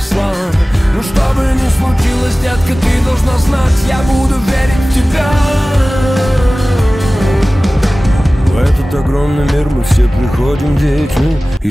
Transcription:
0.48 acid bass F2, ambient pad F3 C4, closed hi-hat
0.59 sub bass F1, closed hi-hat
0.69 acid bass F2
0.81 sub bass F1, acid bass D#2, closed hi-hat
0.91 closed hi-hat
1.02 acid bass F3, closed hi-hat
1.12 sub bass F1, acid bass F2
1.24 sub bass F1, acid bass F2, closed hi-hat
1.34 acid bass F2, closed hi-hat
1.45 sub bass F1, closed hi-hat
1.55 acid bass F2
1.66 sub bass F1, acid bass D#2, closed hi-hat
1.77 closed hi-hat
1.88 sub bass F1, acid bass F3, closed hi-hat
1.98 acid bass F2
2.09 sub bass F1, acid bass F2, closed hi-hat
2.19 acid bass F2, closed hi-hat
2.31 sub bass F1, closed hi-hat
2.41 acid bass F2
2.52 sub bass F1, acid bass D#2, closed hi-hat
2.62 closed hi-hat
2.74 acid bass F3, closed hi-hat
2.84 sub bass F1, acid bass F2
2.95 sub bass F1, acid bass F2, closed hi-hat
3.05 acid bass F2, closed hi-hat
3.16 sub bass F1, closed hi-hat
3.27 acid bass F2
3.38 sub bass F1, acid bass D#2, closed hi-hat
3.48 closed hi-hat
3.59 sub bass F1, acid bass F3, closed hi-hat
3.69 acid bass F2
3.81 sub bass F1, acid bass F2, closed hi-hat
3.91 acid bass F2, closed hi-hat
4.02 sub bass F1, closed hi-hat
4.12 acid bass F2
4.24 sub bass F1, acid bass D#2, closed hi-hat
4.34 closed hi-hat
4.45 acid bass F3, closed hi-hat
4.55 sub bass F1, acid bass F2
4.66 sub bass F1, acid bass F2, closed hi-hat
4.77 acid bass F2, closed hi-hat
4.88 sub bass F1, closed hi-hat
4.98 acid bass F2
5.09 sub bass F1, acid bass D#2, closed hi-hat
5.20 closed hi-hat
5.31 sub bass F1, acid bass F3, closed hi-hat
5.41 acid bass F2
5.52 sub bass F1, acid bass F2, closed hi-hat
5.62 acid bass F2, closed hi-hat
5.74 sub bass F1, closed hi-hat
5.84 acid bass F2
5.95 sub bass F1, acid bass D#2, closed hi-hat
6.05 closed hi-hat
6.16 acid bass F3, closed hi-hat
6.27 sub bass F1, acid bass F2
6.38 sub bass F1, acid bass F2, closed hi-hat
6.48 acid bass F2, closed hi-hat
6.59 sub bass F1, closed hi-hat
6.69 acid bass F2
6.81 sub bass F1, acid bass D#2, closed hi-hat
6.91 closed hi-hat
7.02 sub bass F1, acid bass F3, closed hi-hat
7.12 acid bass F2
7.24 sub bass F1, acid bass F2, closed hi-hat
7.34 acid bass F2, kick, closed hi-hat, ride
7.45 sub bass F1, closed hi-hat
7.55 acid bass F2, open hi-hat, ride
7.66 sub bass F1, acid bass D#2, closed hi-hat, ride
7.76 kick, snare, closed hi-hat, open hi-hat
7.88 acid bass F2, closed hi-hat
7.97 sub bass F1, acid bass F2, open hi-hat, ride
8.09 sub bass F1, acid bass F2, snare, closed hi-hat
8.19 acid bass F2, kick, closed hi-hat, ride
8.31 sub bass F1, closed hi-hat
8.41 acid bass F2, open hi-hat, ride
8.52 sub bass F1, acid bass D#2, closed hi-hat
8.62 kick, snare, closed hi-hat, ride
8.74 sub bass F1, acid bass F2, closed hi-hat
8.83 acid bass F2, open hi-hat, ride
8.95 sub bass F1, acid bass F2, closed hi-hat
9.05 acid bass F2, kick, closed hi-hat, ride
9.16 sub bass F1, closed hi-hat, ride
9.26 acid bass F2, snare, open hi-hat, ride
9.38 sub bass F1, acid bass D#2, closed hi-hat
9.48 kick, snare, closed hi-hat, ride
9.59 acid bass F2, closed hi-hat
9.69 sub bass F1, acid bass F2, open hi-hat, ride
9.80 sub bass F1, acid bass F2, snare, closed hi-hat
9.90 acid bass F2, kick, closed hi-hat, ride
10.02 sub bass F1, snare, closed hi-hat
10.12 acid bass F2, open hi-hat, ride
10.23 sub bass F1, acid bass D#2, closed hi-hat
10.34 kick, snare, closed hi-hat, ride
10.45 sub bass F1, acid bass F2, closed hi-hat
10.55 acid bass F2, snare, open hi-hat, ride
10.66 sub bass F1, acid bass F2, closed hi-hat
10.77 acid bass F2, kick, closed hi-hat, ride
10.88 sub bass F1, closed hi-hat
10.98 acid bass F2, open hi-hat, ride
11.09 sub bass F1, acid bass D#2, closed hi-hat, ride
11.19 kick, snare, closed hi-hat, open hi-hat
11.31 acid bass F2, closed hi-hat
11.41 sub bass F1, acid bass F2, open hi-hat, ride
11.52 sub bass F1, acid bass F2, snare, closed hi-hat

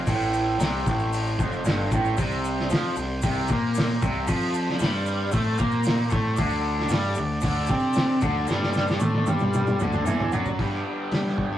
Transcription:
Already playing: transistor combo organ C4 C5
0.06 picked electric bass A1, overdriven electric guitar A2, transistor combo organ G4, kick, open hi-hat, shaker
0.20 shaker
0.33 shaker
0.59 picked electric bass C2, overdriven electric guitar C3, snare, open hi-hat, shaker
0.86 picked electric bass A1, overdriven electric guitar A2, kick, shaker
0.99 shaker
1.13 open hi-hat, shaker
1.27 shaker
1.39 picked electric bass F1, overdriven electric guitar F2, kick, shaker
1.52 shaker
1.64 picked electric bass G1, overdriven electric guitar G2, snare, open hi-hat, shaker
1.91 picked electric bass A1, overdriven electric guitar A2, kick, shaker
2.05 shaker
2.17 picked electric bass C2, overdriven electric guitar C3, kick, open hi-hat, shaker
2.31 shaker
2.45 shaker
2.60 snare
2.70 picked electric bass F2, overdriven electric guitar F3, snare, open hi-hat, shaker
2.96 picked electric bass C2, overdriven electric guitar C3, shaker
3.22 picked electric bass C2, overdriven electric guitar C3, kick, open hi-hat, shaker
3.48 picked electric bass A#2, overdriven electric guitar A#3, kick, shaker
3.74 snare, open hi-hat, shaker
4.02 picked electric bass C2, overdriven electric guitar C3, kick, shaker
4.27 picked electric bass F2, overdriven electric guitar F3, kick, open hi-hat, shaker
4.41 shaker
4.54 shaker
4.69 snare
4.79 picked electric bass G2, overdriven electric guitar G3, snare, open hi-hat, shaker
5.06 shaker
5.32 picked electric bass A2, overdriven electric guitar A3, kick, open hi-hat, shaker
5.58 picked electric bass A#2, overdriven electric guitar A#3, kick, shaker
5.71 shaker
5.83 snare, open hi-hat, shaker
6.10 picked electric bass A2, overdriven electric guitar A3, kick, shaker
6.36 picked electric bass D2, overdriven electric guitar D3, transistor combo organ D4 A4 D5, kick, open hi-hat, shaker
6.50 shaker
6.79 snare
6.89 picked electric bass G2, overdriven electric guitar G3, snare, open hi-hat, shaker
7.15 picked electric bass D2, overdriven electric guitar D3, shaker
7.41 picked electric bass D2, overdriven electric guitar D3, kick, open hi-hat, shaker
7.66 picked electric bass C3, overdriven electric guitar C4, kick, shaker
7.80 shaker
7.93 snare, open hi-hat, shaker
8.21 picked electric bass D2, overdriven electric guitar D3, kick, shaker
8.47 picked electric bass G2, overdriven electric guitar G3, transistor combo organ C5, snare, shaker
8.63 snare
8.73 snare, shaker
8.87 snare, shaker
9.00 picked electric bass A2, overdriven electric guitar A3, high tom, shaker
9.15 high tom
9.26 picked electric bass G2, overdriven electric guitar G3, high tom, shaker
9.39 mid tom, shaker
9.53 mid tom, shaker
9.67 mid tom, shaker
9.79 picked electric bass D2, overdriven electric guitar D3, mid tom, shaker
9.93 mid tom, shaker
10.05 picked electric bass E2, overdriven electric guitar E3, mid tom, shaker
10.20 floor tom
10.32 picked electric bass F#2, overdriven electric guitar F#3, floor tom, shaker
10.45 floor tom, shaker
10.59 overdriven electric guitar G2 D3 G3 B3 D4 G4, picked electric bass G2, transistor combo organ G4 B4 D5, kick, open hi-hat
11.12 picked electric bass G3, snare, open hi-hat
11.27 snare
11.38 kick
11.51 picked electric bass G2

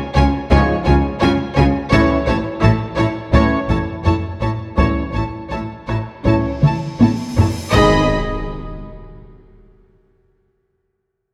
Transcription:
0.15 double bass section C#2, cello section C#3, viola section F4, violin section C#5 G#5
0.50 double bass section C#2, trombone section G#2 F3, cello section C#3, french horn section G#3 G#4, viola section F4, violin section C#5 G#5, trumpet section C#5, taiko
0.85 double bass section C#2, cello section C#3, viola section F4, violin section C#5 G#5, taiko low
1.20 double bass section C#2, cello section C#3, viola section F4, violin section C#5 G#5, taiko low
1.55 double bass section C#2, cello section C#3, viola section F4, violin section C#5 G#5
1.91 double bass section A1, trombone section A2 E3, cello section A2, french horn section C#4 E4, viola section E4, violin section C#5 A5, trumpet section C#5, taiko
2.27 double bass section A1, cello section A2, viola section E4, violin section C#5 A5
2.61 double bass section A1, cello section A2, viola section E4, violin section C#5 A5
2.96 double bass section A1, cello section A2, viola section E4, violin section C#5 A5
3.32 double bass section A1, cello section A2, trombone section A2 E3, french horn section C#4 E4, viola section E4, violin section C#5 A5, trumpet section C#5, taiko
3.69 double bass section A1, cello section A2, viola section E4, violin section C#5 A5, taiko low
4.04 double bass section A1, cello section A2, viola section E4, violin section C#5 A5, taiko low
4.41 double bass section A1, cello section A2, viola section E4, violin section C#5 A5
4.75 double bass section A1, trombone section A2 E3, french horn section C#4 E4, viola section E4, violin section C#5 A5, trumpet section C#5, taiko, cymbal swell
4.79 cello section A2
5.13 double bass section A1, cello section A2, viola section E4, violin section C#5 A5
5.50 double bass section A1, cello section A2, viola section E4, violin section C#5 A5
5.87 double bass section A1, cello section A2, viola section E4, violin section C#5 A5, taiko rim
6.23 double bass section A1, trombone section A2 E3, cello section A2, french horn section C#4 E4, viola section E4, trumpet section C#5, violin section C#5 A5, taiko
6.61 double bass section A1, cello section A2, viola section E4, violin section C#5 A5, taiko mid
6.99 double bass section A1, cello section A2, viola section E4, violin section C#5 A5, taiko high
7.36 double bass section A1, cello section A2, viola section E4, violin section C#5, taiko low
7.40 violin section A5
7.73 double bass section G#1, timpani G#2, cello section G#2, trombone section D#3 G#3, french horn section B3 D#4, viola section G#4, violin section D#5, trumpet section D#5, impact
7.77 violin section B5

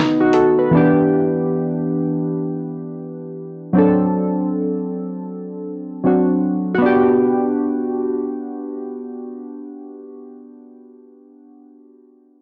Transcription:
Already playing: synth keys D#3 A3 B3 D#4
0.20 synth keys D#4 F#4
0.33 synth keys F#4 A4, closed hi-hat
0.59 synth keys B4
0.71 synth keys E3 B3 D4
0.77 synth keys G4
3.73 synth keys F#3 C4 D4
3.78 synth keys A4
6.04 synth keys F#3 C4 D4 F#4
6.74 synth keys B3 F#4
6.82 synth keys D4 G4

